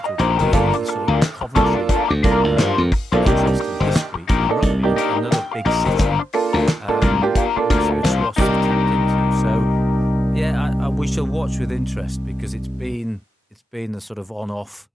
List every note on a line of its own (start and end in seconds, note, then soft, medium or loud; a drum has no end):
0.04 0.19 D#5 medium
0.04 muted overdriven electric guitar stroke medium
0.18 0.37 A#1 medium
0.18 0.36 D#4 medium
0.18 0.36 G4 medium
0.18 0.37 A#4 medium
0.18 0.39 C5 medium
0.18 closed hi-hat medium
0.39 0.52 F#1 medium
0.39 0.51 D#4 medium
0.39 0.51 G4 medium
0.39 0.51 A#4 medium
0.39 0.72 A#4 medium
0.39 closed hi-hat medium
0.53 0.71 G1 loud
0.53 1.19 A#3 medium
0.53 0.75 D4 medium
0.53 1.19 D4 medium
0.53 1.19 F4 medium
0.53 0.75 F4 medium
0.53 1.19 A4 loud
0.53 0.73 A#4 medium
0.53 kick loud
0.53 closed hi-hat medium
0.73 muted overdriven electric guitar stroke soft
0.73 closed hi-hat medium
0.87 muted overdriven electric guitar stroke soft
0.87 closed hi-hat medium
1.08 1.20 D2 medium
1.08 1.20 D4 medium
1.08 1.20 F4 medium
1.08 1.19 A#4 medium
1.22 muted overdriven electric guitar stroke soft
1.22 snare loud
1.22 clap loud
1.22 closed hi-hat loud
1.41 muted overdriven electric guitar stroke medium
1.41 muted slap bass stroke medium
1.55 1.73 C2 loud
1.55 2.00 A#3 loud
1.55 1.78 D4 medium
1.55 2.01 D4 medium
1.55 2.01 F4 loud
1.55 1.76 F4 medium
1.55 2.01 A4 loud
1.55 1.74 A#4 loud
1.55 kick medium
1.55 closed hi-hat medium
1.76 muted overdriven electric guitar stroke medium
1.89 2.11 D4 medium
1.89 2.09 F4 loud
1.89 2.08 A#4 loud
1.89 kick medium
1.89 closed hi-hat loud
2.09 2.22 D2 medium
2.09 muted overdriven electric guitar stroke soft
2.23 2.45 C2 medium
2.23 2.81 A#3 loud
2.23 2.40 D4 medium
2.23 2.81 D4 loud
2.23 2.41 F4 medium
2.23 2.81 F4 loud
2.23 2.32 A4 medium
2.23 2.41 A#4 medium
2.23 kick loud
2.23 closed hi-hat medium
2.31 2.84 A#4 loud
2.44 2.56 D2 medium
2.44 muted overdriven electric guitar stroke medium
2.57 2.76 G2 loud
2.57 2.79 D4 medium
2.57 2.79 F4 medium
2.57 2.80 C5 medium
2.57 snare loud
2.57 clap medium
2.57 closed hi-hat medium
2.78 2.90 F2 medium
2.92 muted overdriven electric guitar stroke soft
2.92 kick medium
2.92 open hi-hat medium
3.12 3.24 B1 medium
3.12 3.21 A#3 medium
3.12 3.22 D4 medium
3.12 3.24 D4 medium
3.12 3.24 F4 medium
3.12 3.22 F4 medium
3.12 3.22 A4 loud
3.12 3.24 C5 medium
3.12 closed hi-hat soft
3.25 3.55 C2 loud
3.25 4.03 A#3 loud
3.25 4.03 D4 medium
3.25 3.47 D#4 medium
3.25 4.04 D#4 medium
3.25 3.46 G4 medium
3.25 4.04 G4 loud
3.25 3.45 A#4 medium
3.25 kick loud
3.25 closed hi-hat medium
3.46 muted overdriven electric guitar stroke soft
3.46 closed hi-hat medium
3.60 muted overdriven electric guitar stroke soft
3.60 open hi-hat medium
3.80 3.92 G1 medium
3.80 3.93 D#4 medium
3.80 3.92 G4 medium
3.80 3.92 C5 medium
3.94 muted overdriven electric guitar stroke soft
3.94 snare loud
3.94 clap loud
3.94 closed hi-hat medium
4.14 muted overdriven electric guitar stroke medium
4.14 muted slap bass stroke medium
4.28 4.46 A#1 loud
4.28 4.49 D#4 loud
4.28 4.49 G4 loud
4.28 4.49 A#4 loud
4.28 kick medium
4.28 closed hi-hat medium
4.49 4.68 A#3 medium
4.49 4.69 D4 medium
4.49 4.69 D#4 medium
4.49 4.69 A4 loud
4.49 muted overdriven electric guitar stroke soft
4.63 4.91 C2 loud
4.63 kick medium
4.63 closed hi-hat medium
4.83 5.34 A#3 medium
4.83 5.35 D4 medium
4.83 5.35 D#4 medium
4.83 5.35 G4 medium
4.83 muted overdriven electric guitar stroke medium
4.96 5.18 D#4 medium
4.96 5.17 G4 loud
4.96 5.15 A#4 loud
4.96 closed hi-hat loud
5.17 muted overdriven electric guitar stroke soft
5.31 5.51 G5 medium
5.31 muted overdriven electric guitar stroke soft
5.31 snare loud
5.31 clap medium
5.31 closed hi-hat loud
5.52 5.65 F5 medium
5.52 muted overdriven electric guitar stroke soft
5.65 5.83 A#1 medium
5.65 5.82 D#4 medium
5.65 5.82 G4 medium
5.65 5.83 A#4 medium
5.65 5.85 D#5 medium
5.65 open hi-hat medium
5.85 5.97 F#1 medium
5.85 5.98 D#4 medium
5.85 5.97 G4 medium
5.85 5.97 A#4 medium
5.85 6.18 C5 medium
5.99 6.17 G1 loud
5.99 6.20 D4 medium
5.99 6.20 F4 medium
5.99 6.19 A#4 medium
5.99 kick loud
5.99 closed hi-hat loud
6.20 muted overdriven electric guitar stroke soft
6.33 6.66 A#3 medium
6.33 6.66 D4 medium
6.33 6.67 F4 medium
6.33 6.67 A4 loud
6.33 muted overdriven electric guitar stroke medium
6.33 open hi-hat medium
6.53 6.65 D2 medium
6.53 6.66 D4 medium
6.53 6.65 F4 medium
6.53 6.65 A#4 medium
6.67 muted overdriven electric guitar stroke soft
6.67 snare loud
6.67 clap medium
6.67 closed hi-hat medium
6.88 7.07 A#3 medium
6.88 7.07 D4 medium
6.88 7.07 F4 medium
6.88 7.08 A4 loud
6.88 muted slap bass stroke medium
6.88 muted overdriven electric guitar stroke medium
7.02 7.19 C2 medium
7.02 7.23 D4 medium
7.02 7.23 F4 medium
7.02 7.21 A#4 medium
7.02 kick medium
7.02 closed hi-hat medium
7.22 7.41 A#3 loud
7.22 7.41 D4 medium
7.22 7.42 F4 medium
7.22 7.42 G4 loud
7.22 muted overdriven electric guitar stroke soft
7.35 7.57 D4 medium
7.35 7.58 F4 loud
7.35 7.56 A#4 loud
7.35 kick medium
7.35 closed hi-hat loud
7.56 8.07 A#3 medium
7.56 8.08 D4 medium
7.56 8.08 F4 medium
7.56 8.08 A4 medium
7.56 muted slap bass stroke soft
7.56 muted overdriven electric guitar stroke soft
7.70 7.99 D2 loud
7.70 7.87 D4 medium
7.70 7.87 F4 medium
7.70 7.88 A#4 medium
7.70 kick loud
7.70 closed hi-hat loud
7.91 muted overdriven electric guitar stroke soft
8.03 8.21 C2 medium
8.03 8.25 D4 medium
8.03 8.26 F4 medium
8.03 8.26 C5 medium
8.03 snare loud
8.03 clap medium
8.03 closed hi-hat loud
8.36 12.91 C2 loud
8.36 12.90 A#3 medium
8.36 12.91 D4 medium
8.36 12.95 D#4 medium
8.36 12.92 D#4 medium
8.36 12.96 G4 medium
8.36 kick medium
8.36 crash medium
8.41 12.93 G4 loud
8.41 12.97 A#4 medium